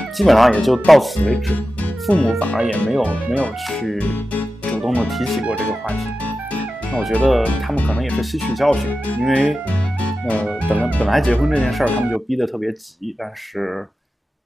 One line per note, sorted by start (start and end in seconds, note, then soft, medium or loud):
0.08 0.21 D#5 medium
0.19 0.97 D2 medium
0.19 0.40 D3 medium
0.19 0.40 F#3 medium
0.19 0.41 A3 medium
0.19 0.41 C#4 medium
0.19 0.41 F#4 medium
0.19 0.71 D5 medium
0.53 0.63 D3 medium
0.53 0.63 F#3 medium
0.53 0.63 A3 loud
0.53 0.63 C#4 medium
0.53 0.64 F#4 medium
0.70 0.86 A4 medium
0.84 0.95 D3 loud
0.84 0.95 F#3 loud
0.84 0.95 A3 loud
0.84 0.95 C#4 medium
0.84 0.95 F#4 loud
0.84 1.02 G#4 medium
1.01 1.46 B4 medium
1.15 1.41 C#2 medium
1.15 1.35 C#3 medium
1.15 1.35 G#3 medium
1.15 1.35 B3 medium
1.15 1.35 F4 medium
1.15 1.35 G#4 medium
1.46 1.73 D2 medium
1.46 1.57 C#3 medium
1.46 1.57 G#3 medium
1.46 1.57 B3 medium
1.46 1.57 F4 medium
1.46 1.58 G#4 loud
1.77 2.05 F2 medium
1.77 1.89 C#3 medium
1.77 1.89 G#3 medium
1.77 1.89 B3 medium
1.77 1.89 F4 loud
1.77 1.89 G#4 medium
1.77 1.98 B4 medium
1.97 2.12 A#4 medium
2.09 2.85 F#2 medium
2.09 2.29 C#3 medium
2.09 2.29 E3 medium
2.09 2.30 A3 medium
2.09 2.30 C#4 medium
2.09 2.30 F#4 medium
2.09 2.27 A4 medium
2.27 2.43 A#4 loud
2.41 2.52 C#3 medium
2.41 2.52 E3 medium
2.41 2.52 A3 medium
2.41 2.52 C#4 loud
2.41 2.52 F#4 medium
2.41 2.58 B4 medium
2.59 2.74 C#5 loud
2.72 2.83 C#3 loud
2.72 2.83 E3 loud
2.72 2.83 A3 medium
2.72 2.83 C#4 medium
2.72 2.84 F#4 loud
2.72 2.90 B4 medium
2.90 3.05 C#5 loud
3.04 3.79 E2 medium
3.04 3.24 E3 medium
3.04 3.24 B3 medium
3.04 3.24 D4 medium
3.04 3.24 G#4 medium
3.04 3.20 D5 loud
3.21 3.37 C#5 loud
3.35 3.47 E3 medium
3.35 3.47 B3 medium
3.35 3.47 D4 loud
3.35 3.47 G#4 medium
3.35 3.52 E5 medium
3.52 3.83 F#5 loud
3.68 3.78 E3 loud
3.68 3.78 B3 medium
3.68 3.78 D4 medium
3.68 3.79 G#4 medium
3.99 4.74 A1 loud
3.99 4.19 C#3 medium
3.99 4.19 E3 medium
3.99 4.19 A3 medium
3.99 4.19 C#4 medium
3.99 4.19 G#4 medium
4.31 4.41 C#3 medium
4.31 4.41 E3 medium
4.31 4.41 A3 medium
4.31 4.42 C#4 medium
4.31 4.42 G#4 medium
4.63 4.73 C#3 medium
4.63 4.73 E3 loud
4.63 4.73 A3 loud
4.63 4.73 C#4 loud
4.63 4.73 G#4 loud
4.63 4.79 C#5 medium
4.81 4.94 D5 loud
4.93 5.69 E2 medium
4.93 5.13 C#3 medium
4.93 5.14 E3 medium
4.93 5.13 A3 medium
4.93 5.14 C#4 medium
4.93 5.14 G#4 medium
4.93 5.09 E5 medium
5.10 5.26 F5 loud
5.25 5.36 C#3 medium
5.25 5.36 E3 medium
5.25 5.36 A3 medium
5.25 5.36 C#4 loud
5.25 5.36 G#4 medium
5.25 5.43 F#5 medium
5.43 5.59 G#5 loud
5.57 5.67 C#3 medium
5.57 5.67 E3 medium
5.57 5.68 A3 loud
5.57 5.68 C#4 loud
5.57 5.68 G#4 loud
5.57 5.76 A5 loud
5.75 5.90 E5 medium
5.88 6.63 A1 medium
5.88 6.07 C#3 medium
5.88 6.08 E3 medium
5.88 6.08 A3 medium
5.88 6.08 C#4 medium
5.88 6.08 G#4 medium
5.88 6.05 F#5 medium
6.06 6.21 G#5 loud
6.19 6.30 C#3 medium
6.19 6.30 E3 medium
6.19 6.30 A3 medium
6.19 6.30 C#4 medium
6.19 6.30 G#4 medium
6.19 6.37 A5 loud
6.39 6.53 G5 medium
6.51 6.61 C#3 medium
6.51 6.61 E3 loud
6.51 6.61 A3 medium
6.51 6.62 C#4 medium
6.51 6.62 G#4 medium
6.51 6.70 G#5 loud
6.69 6.85 E5 loud
6.81 7.07 A1 medium
6.81 7.02 E3 medium
6.81 7.02 G3 medium
6.81 7.02 C#4 medium
6.81 7.02 E4 medium
6.81 7.02 A4 medium
6.81 7.01 F#5 medium
7.02 7.16 G5 loud
7.13 7.40 B1 medium
7.13 7.24 E3 medium
7.13 7.25 G3 medium
7.13 7.25 C#4 loud
7.13 7.25 E4 loud
7.13 7.25 A4 medium
7.13 7.33 A5 loud
7.32 7.47 F#5 loud
7.44 7.71 C#2 medium
7.44 7.56 E3 medium
7.44 7.56 G3 loud
7.44 7.56 C#4 loud
7.44 7.56 E4 loud
7.44 7.56 A4 loud
7.44 7.71 G5 medium
7.76 8.52 D2 loud
7.76 7.96 D3 medium
7.76 7.97 F#3 medium
7.76 7.97 A3 medium
7.76 7.97 C#4 medium
7.76 7.97 F#4 medium
8.09 8.19 D3 medium
8.09 8.19 F#3 medium
8.09 8.19 A3 medium
8.09 8.19 C#4 medium
8.09 8.20 F#4 medium
8.40 8.50 D3 medium
8.40 8.51 F#3 loud
8.40 8.51 A3 loud
8.40 8.51 C#4 medium
8.40 8.51 F#4 loud
8.40 8.57 A5 medium
8.58 8.71 F#5 medium
8.70 9.47 C#2 medium
8.70 8.91 C#3 medium
8.70 8.91 G#3 medium
8.70 8.91 B3 medium
8.70 8.92 F4 medium
8.70 8.92 G#4 medium
8.70 8.91 F5 medium
8.89 9.04 F#5 medium
9.03 9.14 C#3 medium
9.03 9.14 G#3 medium
9.03 9.14 B3 medium
9.03 9.14 F4 medium
9.03 9.14 G#4 loud
9.03 9.22 G#5 medium
9.20 9.36 A5 loud
9.35 9.45 C#3 medium
9.35 9.45 G#3 medium
9.35 9.45 B3 loud
9.35 9.46 F4 loud
9.35 9.46 G#4 loud
9.35 9.53 G#5 medium
9.54 9.69 F5 loud
9.66 10.41 F#2 loud
9.66 9.86 C#3 medium
9.66 9.86 E3 medium
9.66 9.86 A3 medium
9.66 9.86 C#4 medium
9.66 9.86 F#4 medium
9.66 9.86 E5 medium
9.85 9.99 F#5 medium
9.97 10.08 C#3 medium
9.97 10.09 E3 medium
9.97 10.09 A3 medium
9.97 10.09 C#4 medium
9.97 10.09 F#4 medium
9.97 10.16 A5 loud
10.17 10.31 F#5 medium
10.30 10.40 C#3 medium
10.30 10.40 E3 medium
10.30 10.40 A3 medium
10.30 10.40 C#4 loud
10.30 10.40 F#4 loud
10.30 10.46 E5 medium
10.46 10.63 F#5 loud
10.60 10.85 E2 loud
10.60 10.80 E3 medium
10.60 10.80 B3 medium
10.60 10.81 D4 medium
10.60 10.81 G#4 medium
10.60 10.80 G#5 loud
10.78 10.93 F#5 loud
10.90 11.18 C#2 medium
10.90 11.02 E3 medium
10.90 11.03 B3 medium
10.90 11.03 D4 medium
10.90 11.03 G#4 medium
10.90 11.07 E5 medium
11.08 11.23 D#5 medium
11.21 11.49 B1 medium
11.21 11.34 E3 loud
11.21 11.34 B3 loud
11.21 11.34 D4 loud
11.21 11.35 G#4 loud
11.21 11.40 D5 medium
11.39 11.53 E5 medium
11.52 12.16 A1 loud
11.52 11.74 C#3 medium
11.52 11.64 F#5 medium
11.56 11.75 E3 medium
11.56 11.75 A3 medium
11.56 11.75 C#4 medium
11.56 11.75 G#4 medium
11.63 11.75 E5 medium
11.73 11.84 F#5 loud
11.83 11.97 C#3 medium
11.83 11.97 E3 medium
11.83 12.05 G#5 loud
11.87 11.97 A3 medium
11.87 11.97 C#4 loud
11.87 11.97 G#4 loud
12.04 12.16 F#5 loud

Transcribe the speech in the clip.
基本上也就到此为止，父母反而也没有没有去主动的提起过这个话题。那我觉得他们可能也是吸取教训，因为呃，本来本来结婚这件事儿他们就逼得特别急，但是